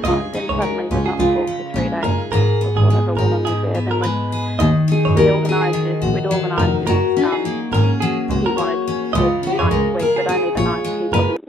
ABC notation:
X:1
M:4/4
L:1/16
Q:"Swing 16ths" 1/4=106
K:Ebm
V:1 name="Clean electric guitar"
e z2 d B z2 A3 z4 B z | B2 z A2 z B z A z2 B c3 z | e z2 d B z2 A3 z4 B z | B2 z A2 z B z A z2 B d3 z |
e z2 d B z2 A3 z4 B z |]
V:2 name="Nylon-string guitar"
F2 E4 D2 F4 D2 E2- | E2 z12 z2 | z2 A2 B2 A8- A2 | G2 E4 D6 z4 |
F2 A4 B2 A2 d4 c2 |]
V:3 name="Steel-string acoustic guitar"
[D,A]2 D2 A,2 F2 D,2 D2 A,2 A2 | [A,,A]2 C2 A,2 E2 A,,2 C2 A,2 A2 | E,2 E2 G,2 B2 E,2 G2 G,2 E2 | G,2 D2 B,2 A2 G,2 G2 B,2 D2 |
D,2 D2 A,2 A2 D,2 F2 A,2 D2 |]
V:4 name="Double bass" clef=bass
D,,3 D,,3 D,,2 D,,4 B,,,2 G,,,2 | A,,,3 A,,,3 A,,,2 z8 | E,,3 G,, E,,6 B,,,4 F,,,2 | G,,,4- G,,, z A,,,4 D,,4 z2 |
D,,3 F,, D,,6 B,,,4 G,,,2 |]